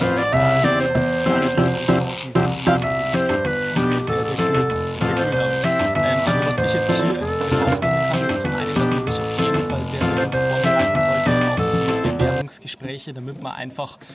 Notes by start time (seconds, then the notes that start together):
0.00 A1 C4 F4 B4 C5, cowbell, high conga, low timbale, short guiro
0.17 D5, short guiro
0.33 C2 E5, cowbell, high conga, long guiro
0.63 E2 C4 E4 G4 D5, cowbell, high conga, short guiro
0.80 C5, short guiro
0.95 E2, cowbell, high conga, low conga, long guiro
1.26 E2 C4 E4 G4, cowbell, high conga, short guiro
1.42 short guiro
1.57 C2 C4 E4 G4, high conga, high timbale, long guiro
1.88 C2 C4 E4 G4, high conga, high timbale, long guiro
2.35 C2 C4 E4 G4, high conga, high timbale, long guiro
2.66 C2 C4 E4 G4 F5, high conga, high timbale, long guiro
2.82 C2 E5, high timbale, long guiro
3.13 C4 E4 G4 C5, high conga, high timbale, short guiro
3.29 G2, high timbale, short guiro
3.45 G1 B4, high conga, high timbale, long guiro
3.76 B1 B3 D4 G4, high conga, high timbale, short guiro
3.92 high timbale, short guiro
4.07 A1 A4, high conga, high timbale, long guiro
4.24 A4
4.38 C4 E4 A4, high conga, high timbale, short guiro
4.54 C2, high timbale, short guiro
4.70 F1, high conga, high timbale, long guiro
5.01 A1 C4 F4 A4, high conga, high timbale, short guiro
5.17 C5, high timbale, short guiro
5.32 C2 C5, high conga, high timbale, long guiro
5.63 C4 E4 G4 E5, high conga, high timbale, short guiro
5.79 G2, high timbale, short guiro
5.95 G1 E5, high conga, high timbale, long guiro
6.26 B1 B3 D4 G4 D5, high conga, high timbale, short guiro
6.42 high timbale, short guiro
6.58 A1 C5, high conga, high timbale, long guiro
6.89 C4 E4 A4, high conga, high timbale, short guiro
6.99 high timbale
7.05 E2, short guiro
7.10 high timbale
7.20 F1 A4, long guiro
7.41 low timbale
7.51 G2 C4 F4 A4, low conga, short guiro
7.62 low timbale
7.66 F5, low conga, short guiro
7.72 low timbale
7.82 C2 E5, high conga, high timbale, long guiro
8.13 C4 E4 G4 C5, high conga, high timbale, short guiro
8.29 G2, high timbale, short guiro
8.44 G1 B4, high conga, high timbale, long guiro
8.60 A4
8.76 B1 B3 D4 G4, high conga, high timbale, short guiro
8.92 high timbale, short guiro
9.07 A1 A4, high conga, high timbale, long guiro
9.38 C4 E4 A4, high conga, high timbale, short guiro
9.54 G1, high timbale, short guiro
9.70 F1, high conga, high timbale, long guiro
10.01 A1 C4 F4 A4, high conga, high timbale, low timbale, short guiro
10.17 C5, high timbale, short guiro
10.32 C2 C5, high conga, high timbale, long guiro
10.63 C4 E4 G4 E5, high conga, high timbale, short guiro
10.79 G2, high timbale, short guiro
10.95 G1 E5, high conga, high timbale, long guiro
11.26 B1 B3 D4 G4 D5, high conga, high timbale, short guiro
11.41 high timbale, short guiro
11.57 A1 A4, high conga, high timbale, long guiro
11.73 high conga
11.88 C4 E4 A4, high timbale, short guiro
12.04 E2, low conga, high timbale, short guiro
12.20 C2 C5, low conga, high timbale, long guiro